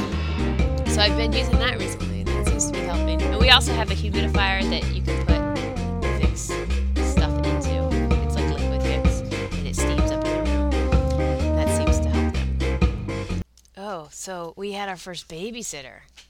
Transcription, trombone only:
0, 0, Header, 1, 2, 480
1, 0, Start_track
1, 0, Tempo, 470588
1, 119, Time_signature, 4, 2, 24, 8
1, 13687, End_track
2, 0, Start_track
2, 0, Title_t, "Trombone"
2, 0, Program_c, 0, 57
2, 399, Note_on_c, 0, 55, 80
2, 596, Note_on_c, 0, 60, 88
2, 611, Note_off_c, 0, 55, 0
2, 863, Note_on_c, 0, 58, 87
2, 878, Note_off_c, 0, 60, 0
2, 1070, Note_off_c, 0, 58, 0
2, 1076, Note_on_c, 0, 62, 116
2, 1351, Note_on_c, 0, 60, 99
2, 1366, Note_off_c, 0, 62, 0
2, 1459, Note_on_c, 0, 58, 91
2, 1475, Note_off_c, 0, 60, 0
2, 1557, Note_off_c, 0, 58, 0
2, 1563, Note_on_c, 0, 60, 96
2, 1812, Note_off_c, 0, 60, 0
2, 2340, Note_on_c, 0, 56, 83
2, 2552, Note_on_c, 0, 62, 95
2, 2567, Note_off_c, 0, 56, 0
2, 2806, Note_on_c, 0, 60, 96
2, 2822, Note_off_c, 0, 62, 0
2, 3005, Note_on_c, 0, 63, 110
2, 3020, Note_off_c, 0, 60, 0
2, 3271, Note_off_c, 0, 63, 0
2, 3281, Note_on_c, 0, 61, 93
2, 3392, Note_on_c, 0, 60, 94
2, 3407, Note_off_c, 0, 61, 0
2, 3489, Note_off_c, 0, 60, 0
2, 3503, Note_on_c, 0, 58, 84
2, 3742, Note_off_c, 0, 58, 0
2, 5401, Note_on_c, 0, 62, 119
2, 5670, Note_on_c, 0, 60, 99
2, 5685, Note_off_c, 0, 62, 0
2, 5882, Note_on_c, 0, 58, 101
2, 5898, Note_off_c, 0, 60, 0
2, 6159, Note_on_c, 0, 56, 79
2, 6174, Note_off_c, 0, 58, 0
2, 6362, Note_off_c, 0, 56, 0
2, 7114, Note_on_c, 0, 60, 94
2, 7262, Note_on_c, 0, 61, 85
2, 7277, Note_off_c, 0, 60, 0
2, 7311, Note_on_c, 0, 62, 114
2, 7326, Note_off_c, 0, 61, 0
2, 7782, Note_on_c, 0, 60, 109
2, 7797, Note_off_c, 0, 62, 0
2, 8062, Note_on_c, 0, 58, 95
2, 8077, Note_off_c, 0, 60, 0
2, 8770, Note_on_c, 0, 60, 100
2, 8785, Note_off_c, 0, 58, 0
2, 9509, Note_off_c, 0, 60, 0
2, 9985, Note_on_c, 0, 62, 102
2, 10186, Note_on_c, 0, 63, 112
2, 10201, Note_off_c, 0, 62, 0
2, 10666, Note_on_c, 0, 62, 110
2, 10682, Note_off_c, 0, 63, 0
2, 10940, Note_on_c, 0, 60, 95
2, 10955, Note_off_c, 0, 62, 0
2, 11647, Note_on_c, 0, 63, 112
2, 11662, Note_off_c, 0, 60, 0
2, 12391, Note_off_c, 0, 63, 0
2, 13687, End_track
0, 0, End_of_file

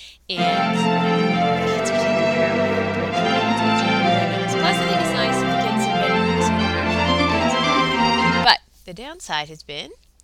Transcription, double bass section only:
0, 0, Header, 1, 2, 480
1, 0, Start_track
1, 0, Key_signature, -1, "major"
1, 0, Tempo, 458365
1, 387, Time_signature, 3, 2, 24, 8
1, 4219, Tempo, 469116
1, 7099, Tempo, 451807
1, 8801, End_track
2, 0, Start_track
2, 0, Title_t, "Double bass section"
2, 0, Program_c, 0, 48
2, 391, Note_on_c, 0, 29, 52
2, 1800, Note_off_c, 0, 29, 0
2, 1850, Note_on_c, 0, 31, 54
2, 3267, Note_off_c, 0, 31, 0
2, 3269, Note_on_c, 0, 33, 63
2, 4179, Note_off_c, 0, 33, 0
2, 4218, Note_on_c, 0, 34, 61
2, 4689, Note_off_c, 0, 34, 0
2, 4701, Note_on_c, 0, 36, 54
2, 5939, Note_off_c, 0, 36, 0
2, 6141, Note_on_c, 0, 41, 56
2, 7055, Note_off_c, 0, 41, 0
2, 7097, Note_on_c, 0, 41, 61
2, 7572, Note_off_c, 0, 41, 0
2, 7582, Note_on_c, 0, 40, 69
2, 8538, Note_off_c, 0, 40, 0
2, 8538, Note_on_c, 0, 41, 67
2, 8801, Note_off_c, 0, 41, 0
2, 8801, End_track
0, 0, End_of_file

